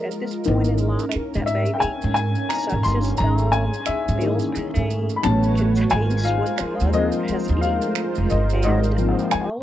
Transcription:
0.00 0.47 F3 medium
0.00 0.41 G#3 medium
0.00 0.45 A#3 medium
0.00 0.47 C4 medium
0.00 0.41 F4 medium
0.00 3.14 A#4 medium
0.00 0.41 D#5 medium
0.00 0.47 D#5 medium
0.11 maracas soft
0.31 maracas soft
0.44 0.93 G#1 loud
0.44 3.14 E3 medium
0.44 3.14 A#3 medium
0.44 5.18 C#4 medium
0.44 3.14 D#4 medium
0.44 maracas medium
0.64 maracas soft
0.78 maracas medium
0.99 maracas soft
1.12 finger snap medium
1.12 muted upright bass stroke soft
1.12 maracas medium
1.34 1.64 G#2 medium
1.34 maracas soft
1.46 1.76 E5 medium
1.46 maracas soft
1.66 maracas soft
1.74 1.81 G5 medium
1.80 2.13 G#5 medium
1.80 muted upright bass stroke soft
1.80 maracas medium
2.02 2.32 G#2 medium
2.02 maracas soft
2.14 2.50 G#5 medium
2.14 maracas soft
2.35 maracas soft
2.49 2.85 A#5 loud
2.49 finger snap medium
2.49 maracas medium
2.69 2.83 G#1 medium
2.69 maracas soft
2.83 3.14 G1 medium
2.83 3.19 C6 loud
2.83 maracas soft
3.04 maracas soft
3.17 3.66 G#1 loud
3.17 5.20 G#4 medium
3.17 3.26 A#5 loud
3.17 maracas medium
3.38 maracas soft
3.52 3.87 G#5 medium
3.52 maracas medium
3.74 maracas soft
3.86 5.21 E5 loud
3.86 finger snap medium
3.86 muted upright bass stroke soft
3.86 maracas medium
4.08 4.37 G#2 loud
4.08 maracas soft
4.21 4.69 D#3 medium
4.21 4.68 E3 medium
4.21 4.69 A#3 medium
4.21 maracas soft
4.39 maracas soft
4.55 muted upright bass stroke soft
4.55 maracas medium
4.75 5.05 G#2 medium
4.75 maracas soft
4.90 maracas soft
5.09 maracas soft
5.16 5.22 B5 medium
5.22 5.83 A1 loud
5.22 5.87 F#3 medium
5.22 5.90 A3 medium
5.22 5.88 B3 medium
5.22 5.88 C#4 medium
5.22 5.90 F#4 medium
5.22 5.90 B4 medium
5.22 5.90 C#5 medium
5.22 5.93 A5 loud
5.22 finger snap medium
5.22 maracas medium
5.43 maracas soft
5.57 maracas soft
5.77 maracas soft
5.90 6.39 G#1 medium
5.90 9.50 G#3 medium
5.90 9.50 F4 medium
5.90 9.50 A#4 medium
5.90 9.50 C5 medium
5.90 6.26 G#5 loud
5.90 maracas medium
6.10 maracas soft
6.25 6.95 F5 loud
6.25 maracas medium
6.46 maracas soft
6.58 finger snap medium
6.58 muted upright bass stroke soft
6.58 maracas medium
6.80 7.10 D#2 medium
6.80 maracas soft
6.93 8.96 F3 medium
6.93 8.97 A#3 medium
6.93 8.98 C4 medium
6.93 7.58 D#5 loud
6.93 maracas medium
7.12 maracas soft
7.28 muted upright bass stroke soft
7.28 maracas medium
7.48 7.78 D#2 medium
7.48 maracas soft
7.61 8.31 F5 medium
7.61 maracas soft
7.82 maracas soft
7.95 finger snap medium
7.95 maracas medium
8.15 8.29 F1 medium
8.15 maracas soft
8.30 8.66 G1 medium
8.30 8.62 D#5 medium
8.30 maracas soft
8.50 maracas soft
8.63 9.12 G#1 loud
8.63 9.28 D#5 medium
8.63 maracas medium
8.84 maracas soft
8.98 9.50 F3 medium
8.98 9.50 A#3 medium
8.98 9.50 C4 medium
8.98 maracas soft
9.19 maracas soft
9.31 9.50 G#5 medium
9.31 finger snap medium
9.31 muted upright bass stroke soft
9.31 maracas medium

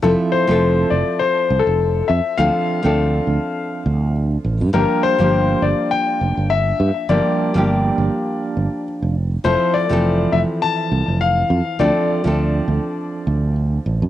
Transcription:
0.03 0.13 F1 loud
0.03 0.45 F3 medium
0.03 0.45 A3 medium
0.03 0.45 C4 medium
0.03 0.46 E4 medium
0.03 0.10 A4 medium
0.03 0.46 A4 medium
0.32 0.93 C5 medium
0.48 0.84 F1 medium
0.48 2.35 F3 medium
0.48 2.35 A3 medium
0.48 2.36 C4 medium
0.48 2.36 E4 medium
0.48 2.37 A4 medium
0.90 1.02 F1 medium
0.90 1.21 D5 medium
1.20 1.61 C5 loud
1.51 1.61 C2 medium
1.60 2.06 A4 medium
1.67 2.01 F1 loud
2.08 2.19 F2 loud
2.08 2.36 E5 medium
2.37 2.49 D2 loud
2.37 2.80 F3 medium
2.37 2.80 A3 medium
2.37 2.81 C4 medium
2.37 2.81 D4 medium
2.37 2.81 A4 medium
2.37 4.11 F5 loud
2.83 3.19 D2 medium
2.83 4.70 F3 medium
2.83 4.70 A3 medium
2.83 4.71 C4 medium
2.83 4.71 D4 medium
2.83 4.72 A4 medium
3.27 3.37 D2 medium
3.86 4.36 D2 loud
4.45 4.63 A1 loud
4.61 4.69 G2 loud
4.73 4.84 G1 loud
4.73 5.16 F3 medium
4.73 5.16 G3 medium
4.73 5.16 A#3 medium
4.73 5.16 D4 medium
4.73 5.16 G4 medium
4.73 5.01 A#4 loud
5.03 5.64 C5 loud
5.19 5.54 G1 medium
5.19 7.06 F3 medium
5.19 7.06 G3 medium
5.19 7.06 A#3 medium
5.19 7.07 D4 medium
5.19 7.07 G4 medium
5.62 5.72 G1 medium
5.62 5.90 D5 medium
5.91 6.46 G5 loud
6.21 6.31 F1 medium
6.37 6.72 G1 medium
6.50 7.11 E5 loud
6.80 6.90 G2 loud
7.09 7.19 G1 loud
7.09 7.51 F3 medium
7.09 7.51 G3 medium
7.09 7.51 A#3 medium
7.09 7.52 D4 medium
7.09 7.52 G4 loud
7.09 8.82 D5 medium
7.54 7.89 G1 medium
7.54 9.13 F3 medium
7.54 9.14 G3 medium
7.54 9.14 A#3 medium
7.54 9.14 D4 medium
7.54 9.15 G4 medium
7.98 8.08 G1 medium
8.57 8.67 G1 medium
9.02 9.36 F1 medium
9.44 9.55 F1 loud
9.44 9.86 F3 medium
9.44 9.86 A3 medium
9.44 9.87 C4 medium
9.44 9.87 E4 medium
9.44 9.87 A4 medium
9.44 9.75 C5 medium
9.74 10.34 D5 loud
9.89 10.25 F1 medium
9.89 11.78 E3 medium
9.89 11.76 F3 medium
9.89 11.77 A3 medium
9.89 11.77 C4 medium
9.89 11.78 A4 medium
10.32 10.43 F1 medium
10.32 10.39 E5 medium
10.62 11.17 A5 loud
10.92 11.02 C2 loud
11.08 11.42 F1 loud
11.21 11.82 F5 loud
11.50 11.60 F2 loud
11.79 11.90 D2 loud
11.79 12.22 F3 medium
11.79 12.22 A3 medium
11.79 12.22 C4 medium
11.79 12.22 D4 medium
11.79 12.22 A4 medium
11.79 13.52 D5 medium
12.24 12.60 D2 medium
12.24 14.09 F3 medium
12.24 14.09 A3 medium
12.24 14.09 C4 medium
12.24 14.09 D4 medium
12.24 14.09 A4 medium
12.68 12.78 D2 medium
13.27 13.78 D2 loud
13.86 14.04 A1 loud
14.02 14.09 G2 loud

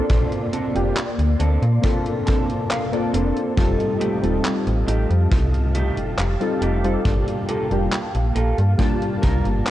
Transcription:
0.00 3.54 A#3 medium
0.00 0.36 C4 medium
0.00 0.36 D4 medium
0.00 0.36 A4 loud
0.00 3.53 D5 medium
0.00 9.70 A5 medium
0.00 3.53 C6 loud
0.08 0.28 A#1 loud
0.08 0.70 A#3 medium
0.08 0.70 C4 medium
0.08 0.70 D4 medium
0.08 0.70 F4 medium
0.08 0.70 A4 medium
0.08 kick loud
0.08 closed hi-hat medium
0.32 closed hi-hat soft
0.53 0.76 C4 medium
0.53 0.76 D4 medium
0.53 0.76 A4 medium
0.53 closed hi-hat medium
0.74 0.93 F1 medium
0.74 0.98 A#3 medium
0.74 0.99 C4 medium
0.74 0.99 D4 medium
0.74 0.99 F4 medium
0.74 0.99 G4 medium
0.74 closed hi-hat soft
0.96 clap loud
0.96 closed hi-hat medium
1.19 1.36 D2 medium
1.19 closed hi-hat soft
1.40 1.58 D2 medium
1.40 1.62 C4 medium
1.40 1.63 D4 medium
1.40 1.63 A4 medium
1.40 closed hi-hat medium
1.62 1.79 A#2 medium
1.62 closed hi-hat soft
1.81 2.87 A#3 loud
1.81 2.87 C4 medium
1.81 2.87 D4 medium
1.81 2.88 F4 medium
1.81 2.88 A4 loud
1.81 kick loud
1.81 closed hi-hat medium
2.06 closed hi-hat soft
2.27 2.49 C4 medium
2.27 2.50 D4 medium
2.27 2.50 A4 loud
2.27 2.67 A5 medium
2.27 kick loud
2.27 closed hi-hat medium
2.50 closed hi-hat soft
2.71 2.92 F5 medium
2.71 clap loud
2.71 closed hi-hat medium
2.92 3.52 A#3 medium
2.92 3.52 C4 medium
2.92 3.52 D4 medium
2.92 3.53 F4 medium
2.92 3.53 A4 loud
2.92 3.13 D5 medium
2.92 closed hi-hat soft
3.13 3.32 F1 loud
3.13 3.36 C4 medium
3.13 3.36 D4 medium
3.13 3.37 A4 medium
3.13 3.54 C5 medium
3.13 closed hi-hat medium
3.37 closed hi-hat soft
3.56 3.76 F1 medium
3.56 4.17 G3 medium
3.56 4.18 C4 medium
3.56 4.18 D#4 medium
3.56 4.18 F4 medium
3.56 9.70 G4 medium
3.56 4.18 A4 loud
3.56 7.02 D#5 medium
3.56 9.70 F5 medium
3.56 kick loud
3.56 closed hi-hat medium
3.80 closed hi-hat soft
4.00 4.23 A3 medium
4.00 4.24 D#4 medium
4.00 4.24 G4 medium
4.00 closed hi-hat medium
4.21 4.40 D#1 medium
4.21 6.34 G3 medium
4.21 6.35 C4 medium
4.21 6.35 D#4 medium
4.21 6.36 F4 medium
4.21 6.36 A4 medium
4.21 closed hi-hat soft
4.45 clap loud
4.45 closed hi-hat medium
4.67 4.84 A1 medium
4.67 closed hi-hat soft
4.87 5.06 A1 medium
4.87 5.10 A3 medium
4.87 5.10 D#4 medium
4.87 5.11 G4 medium
4.87 closed hi-hat medium
5.10 5.27 F2 medium
5.10 closed hi-hat soft
5.32 5.91 C2 loud
5.32 kick loud
5.32 closed hi-hat medium
5.54 closed hi-hat soft
5.75 5.97 A3 medium
5.75 5.98 D#4 medium
5.75 5.98 G4 medium
5.75 closed hi-hat medium
5.97 6.14 F1 soft
5.97 closed hi-hat soft
6.18 6.37 F1 medium
6.18 clap loud
6.18 closed hi-hat medium
6.40 6.79 G3 medium
6.40 6.79 C4 medium
6.40 6.79 D#4 medium
6.40 6.79 F4 medium
6.40 6.79 A4 medium
6.40 closed hi-hat soft
6.62 6.97 F1 loud
6.62 6.84 A3 medium
6.62 6.85 D#4 medium
6.62 6.85 G4 medium
6.62 closed hi-hat medium
6.83 7.00 G3 medium
6.83 7.00 C4 medium
6.83 7.00 D#4 medium
6.83 7.00 F4 medium
6.83 7.00 A4 loud
6.83 closed hi-hat soft
7.04 7.24 G1 loud
7.04 7.65 G3 medium
7.04 7.66 A#3 medium
7.04 9.70 A#3 medium
7.04 7.66 D4 medium
7.04 7.66 F4 medium
7.04 7.66 A4 medium
7.04 kick loud
7.04 closed hi-hat medium
7.28 closed hi-hat soft
7.49 7.71 A#3 medium
7.49 7.72 F4 medium
7.49 7.72 A4 medium
7.49 closed hi-hat medium
7.71 7.88 F1 medium
7.71 7.94 G3 medium
7.71 7.95 A#3 medium
7.71 7.95 D4 medium
7.71 7.95 F4 medium
7.71 7.95 G4 medium
7.71 closed hi-hat soft
7.92 clap loud
7.92 closed hi-hat medium
8.15 8.32 A#1 medium
8.15 closed hi-hat soft
8.35 8.54 A#1 medium
8.35 8.58 A#3 medium
8.35 8.58 F4 medium
8.35 8.59 A4 medium
8.35 closed hi-hat medium
8.58 8.75 G2 medium
8.58 closed hi-hat soft
8.77 9.70 G3 medium
8.77 9.70 A#3 medium
8.77 9.70 D4 medium
8.77 9.70 F4 medium
8.77 9.70 A5 loud
8.77 kick loud
8.77 closed hi-hat medium
9.02 closed hi-hat soft
9.22 9.41 C2 loud
9.22 9.45 A#3 medium
9.22 9.45 F4 medium
9.22 9.45 A#4 medium
9.22 kick medium
9.22 closed hi-hat medium
9.45 9.62 G1 medium
9.45 closed hi-hat soft
9.66 clap loud
9.66 closed hi-hat medium

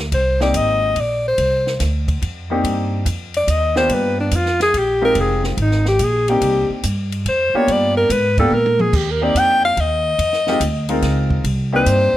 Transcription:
0.00 0.10 D2 medium
0.12 0.53 C2 medium
0.12 0.39 C5 medium
0.12 kick soft
0.12 ride medium
0.40 0.93 A#3 medium
0.40 0.93 C4 medium
0.40 0.94 D#4 medium
0.40 0.94 G4 medium
0.40 0.58 D5 medium
0.40 snare soft
0.54 0.95 G#1 medium
0.54 1.02 D#5 loud
0.54 kick soft
0.54 hi-hat pedal medium
0.54 ride medium
0.96 1.36 A#1 medium
0.96 kick soft
0.96 ride medium
1.01 1.27 D5 medium
1.28 1.78 C5 loud
1.38 1.79 C2 medium
1.38 kick soft
1.38 ride medium
1.67 snare soft
1.80 2.21 D2 medium
1.80 kick soft
1.80 snare soft
1.80 hi-hat pedal medium
1.80 ride medium
2.08 kick medium
2.08 ride medium
2.22 2.62 F2 medium
2.22 kick soft
2.22 ride medium
2.50 3.03 A#3 medium
2.50 3.03 C4 medium
2.50 3.03 D4 medium
2.50 3.04 D#4 medium
2.50 3.04 G4 medium
2.64 3.04 G2 medium
2.64 kick soft
2.64 ride medium
3.05 3.46 F2 medium
3.05 kick soft
3.05 hi-hat pedal medium
3.05 ride medium
3.34 3.52 D5 loud
3.34 ride soft
3.47 3.88 D#2 medium
3.47 3.77 D#5 loud
3.47 kick soft
3.47 hi-hat pedal medium
3.47 ride medium
3.76 4.29 A#3 medium
3.76 4.29 B3 medium
3.76 4.29 D4 medium
3.76 4.29 F4 medium
3.76 4.29 G4 medium
3.76 3.95 C5 medium
3.76 snare medium
3.89 4.30 G2 medium
3.89 kick soft
3.89 ride medium
3.94 4.20 B4 medium
4.20 4.38 D4 medium
4.31 4.72 F2 medium
4.31 kick soft
4.31 hi-hat pedal medium
4.31 ride medium
4.36 4.62 F4 medium
4.46 snare soft
4.60 4.80 G#4 loud
4.60 snare soft
4.60 ride medium
4.74 5.14 A#1 medium
4.74 kick soft
4.74 ride medium
4.78 5.04 G4 medium
5.01 5.54 G#3 medium
5.01 5.54 C4 medium
5.01 5.55 D#4 medium
5.01 5.55 F4 medium
5.01 5.55 G4 medium
5.01 5.22 A#4 loud
5.15 5.56 F1 medium
5.15 kick soft
5.15 ride medium
5.21 5.46 G#4 medium
5.44 5.62 C4 medium
5.44 snare soft
5.57 5.98 G#1 medium
5.57 kick soft
5.57 ride medium
5.62 5.88 D#4 medium
5.71 snare soft
5.86 6.05 G4 loud
5.86 snare soft
5.99 6.40 A#1 medium
5.99 kick soft
5.99 hi-hat pedal medium
5.99 ride medium
6.04 6.31 G#4 loud
6.28 6.81 A#3 medium
6.28 6.81 C4 medium
6.28 6.81 D4 medium
6.28 6.81 D#4 medium
6.28 6.70 G4 loud
6.28 6.81 G4 medium
6.28 ride medium
6.41 6.67 C2 medium
6.41 kick soft
6.41 ride medium
6.70 muted upright bass stroke soft
6.83 7.24 G2 medium
6.83 kick soft
6.83 hi-hat pedal medium
6.83 ride medium
7.12 ride medium
7.25 7.52 F2 medium
7.25 7.58 C5 medium
7.25 kick soft
7.25 ride medium
7.54 8.07 A#3 medium
7.54 8.07 B3 medium
7.54 8.07 D4 medium
7.54 8.07 F4 medium
7.54 8.07 G4 medium
7.54 7.74 C#5 loud
7.54 muted upright bass stroke soft
7.68 8.08 G2 medium
7.68 kick soft
7.68 ride medium
7.72 7.97 D5 loud
7.97 8.13 A#4 loud
8.10 8.50 G#2 medium
8.10 8.38 B4 loud
8.10 kick soft
8.10 hi-hat pedal medium
8.10 ride medium
8.38 8.50 A#3 medium
8.38 8.50 B3 medium
8.38 8.50 D4 medium
8.38 8.50 F4 medium
8.38 8.51 G4 medium
8.38 8.56 A4 loud
8.38 kick medium
8.38 ride soft
8.50 8.91 A#2 medium
8.50 8.83 A#4 loud
8.50 high tom medium
8.66 high tom medium
8.79 8.98 G#4 medium
8.79 mid tom medium
8.93 9.33 D#2 medium
8.93 9.13 G4 medium
8.93 kick medium
8.93 crash medium
9.12 9.25 A#4 medium
9.21 9.74 A#3 medium
9.21 9.74 C4 medium
9.21 9.74 D4 medium
9.21 9.74 D#4 medium
9.21 9.74 G4 medium
9.21 9.40 D5 loud
9.35 9.75 F2 medium
9.35 kick soft
9.35 hi-hat pedal medium
9.35 ride medium
9.39 9.65 G5 loud
9.65 9.82 F5 loud
9.77 10.17 D#2 medium
9.77 11.04 D#5 loud
9.77 kick soft
9.77 ride medium
10.18 10.59 F2 medium
10.18 kick soft
10.18 ride medium
10.33 snare soft
10.47 10.59 G#3 medium
10.47 10.59 C4 medium
10.47 10.59 D#4 medium
10.47 10.60 F4 medium
10.47 10.60 G4 medium
10.47 snare soft
10.60 11.01 D2 medium
10.60 kick soft
10.60 hi-hat pedal medium
10.60 ride medium
10.89 11.41 G#3 medium
10.89 11.41 C4 medium
10.89 11.41 D#4 medium
10.89 11.42 F4 medium
10.89 11.42 A#4 medium
10.89 ride medium
11.02 11.43 C#2 medium
11.02 kick soft
11.02 snare soft
11.02 ride medium
11.30 kick medium
11.44 11.85 C2 medium
11.44 kick soft
11.44 ride medium
11.72 12.17 A#3 medium
11.72 12.17 C4 medium
11.72 12.17 D4 medium
11.72 12.17 D#4 medium
11.72 12.17 G4 medium
11.72 12.17 C5 loud
11.86 12.12 G2 medium
11.86 kick soft
11.86 hi-hat pedal medium
11.86 ride medium
12.13 muted upright bass stroke soft

